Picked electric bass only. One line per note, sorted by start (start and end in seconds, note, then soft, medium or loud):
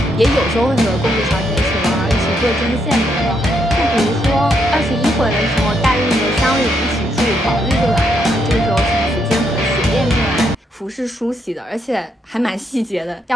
0.00 0.10 G1 medium
0.25 0.64 D1 medium
0.78 0.98 D1 loud
1.05 1.24 C2 medium
1.31 1.50 A1 medium
1.57 1.77 D1 medium
1.85 2.04 E1 medium
2.11 2.30 F1 medium
2.39 2.77 D1 medium
2.91 3.11 D1 loud
3.19 3.38 C2 medium
3.44 3.64 A1 medium
3.71 3.91 D1 medium
3.98 4.37 G1 medium
4.51 4.90 D1 loud
5.06 5.25 D1 loud
5.31 5.51 C2 medium
5.58 5.78 A1 medium
5.85 6.11 G1 medium
6.11 6.30 G#1 medium
6.38 6.57 A#1 medium
6.65 7.04 D1 medium
7.18 7.37 D1 loud
7.45 7.64 C2 medium
7.71 7.91 A1 medium
7.98 8.17 D1 medium
8.25 8.64 G1 medium
8.78 9.17 D1 loud
9.31 9.51 D1 loud
9.58 9.78 C2 medium
9.84 10.04 A1 medium
10.11 10.31 D1 medium
10.38 10.55 E1 medium